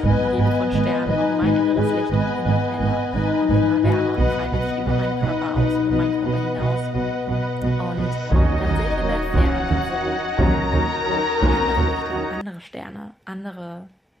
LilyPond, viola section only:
\new Staff \with { instrumentName = "Viola section" } { \time 6/8 \key ces \lydian \tempo 4. = 58 ces''8 ces''8 ces''8 ces''8 ces''8 ces''8 | ces''8 ces''8 ces''8 ces''8 ces''8 ces''8 | b'8 b'8 b'8 b'8 b'8 b'8 | b'8 b'8 b'8 b'8 b'8 b'8 |
\key ees \minor <ges des'>8 <ges des'>8 r8 <ges des'>8 <ges des'>8 r8 | <ges des'>8 <ges des'>8 r8 <ges des'>8 <ges des'>8 r8 | }